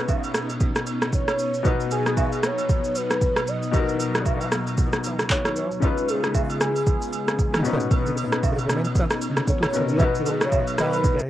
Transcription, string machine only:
0, 0, Header, 1, 2, 480
1, 0, Start_track
1, 0, Tempo, 521739
1, 1518, Time_signature, 4, 2, 24, 8
1, 10327, End_track
2, 0, Start_track
2, 0, Title_t, "String machine"
2, 0, Program_c, 0, 50
2, 0, Note_on_c, 0, 47, 76
2, 0, Note_on_c, 0, 59, 75
2, 0, Note_on_c, 0, 61, 70
2, 0, Note_on_c, 0, 63, 84
2, 1496, Note_off_c, 0, 61, 0
2, 1497, Note_off_c, 0, 63, 0
2, 1515, Note_on_c, 0, 54, 69
2, 1516, Note_on_c, 0, 63, 86
2, 5320, Note_off_c, 0, 54, 0
2, 5320, Note_off_c, 0, 63, 0
2, 5321, Note_off_c, 0, 59, 0
2, 5322, Note_off_c, 0, 47, 0
2, 5358, Note_on_c, 0, 59, 69
2, 5359, Note_on_c, 0, 49, 73
2, 5359, Note_on_c, 0, 56, 72
2, 5360, Note_on_c, 0, 65, 88
2, 7021, Note_off_c, 0, 59, 0
2, 7022, Note_off_c, 0, 49, 0
2, 7022, Note_off_c, 0, 56, 0
2, 7022, Note_off_c, 0, 65, 0
2, 7038, Note_on_c, 0, 47, 82
2, 7039, Note_on_c, 0, 59, 70
2, 7039, Note_on_c, 0, 63, 88
2, 7040, Note_on_c, 0, 61, 71
2, 9177, Note_off_c, 0, 47, 0
2, 9177, Note_off_c, 0, 61, 0
2, 9195, Note_on_c, 0, 47, 76
2, 9196, Note_on_c, 0, 54, 72
2, 10327, Note_off_c, 0, 47, 0
2, 10327, Note_off_c, 0, 54, 0
2, 10327, Note_off_c, 0, 59, 0
2, 10327, Note_off_c, 0, 63, 0
2, 10327, End_track
0, 0, End_of_file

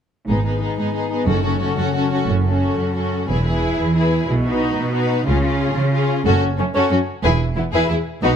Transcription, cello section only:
0, 0, Header, 1, 2, 480
1, 0, Start_track
1, 0, Tempo, 334262
1, 408, Time_signature, 6, 3, 24, 8
1, 5682, Tempo, 328587
1, 12102, End_track
2, 0, Start_track
2, 0, Title_t, "Cello section"
2, 0, Program_c, 0, 48
2, 399, Note_on_c, 0, 44, 40
2, 1005, Note_off_c, 0, 44, 0
2, 1125, Note_on_c, 0, 44, 38
2, 1719, Note_off_c, 0, 44, 0
2, 1828, Note_on_c, 0, 42, 46
2, 2429, Note_off_c, 0, 42, 0
2, 2549, Note_on_c, 0, 42, 53
2, 3166, Note_off_c, 0, 42, 0
2, 3278, Note_on_c, 0, 42, 40
2, 3920, Note_off_c, 0, 42, 0
2, 3995, Note_on_c, 0, 42, 37
2, 4639, Note_off_c, 0, 42, 0
2, 4732, Note_on_c, 0, 40, 39
2, 5361, Note_off_c, 0, 40, 0
2, 5459, Note_on_c, 0, 40, 43
2, 6089, Note_off_c, 0, 40, 0
2, 6167, Note_on_c, 0, 47, 45
2, 6800, Note_off_c, 0, 47, 0
2, 6890, Note_on_c, 0, 47, 44
2, 7518, Note_off_c, 0, 47, 0
2, 7602, Note_on_c, 0, 49, 53
2, 8239, Note_off_c, 0, 49, 0
2, 8328, Note_on_c, 0, 49, 48
2, 8961, Note_off_c, 0, 49, 0
2, 9046, Note_on_c, 0, 42, 57
2, 9141, Note_off_c, 0, 42, 0
2, 9530, Note_on_c, 0, 42, 43
2, 9624, Note_off_c, 0, 42, 0
2, 9754, Note_on_c, 0, 42, 56
2, 9851, Note_off_c, 0, 42, 0
2, 10000, Note_on_c, 0, 42, 44
2, 10095, Note_off_c, 0, 42, 0
2, 10476, Note_on_c, 0, 40, 55
2, 10571, Note_off_c, 0, 40, 0
2, 10943, Note_on_c, 0, 40, 38
2, 11042, Note_off_c, 0, 40, 0
2, 11191, Note_on_c, 0, 40, 58
2, 11289, Note_off_c, 0, 40, 0
2, 11437, Note_on_c, 0, 40, 38
2, 11534, Note_off_c, 0, 40, 0
2, 11911, Note_on_c, 0, 47, 48
2, 12010, Note_off_c, 0, 47, 0
2, 12102, End_track
0, 0, End_of_file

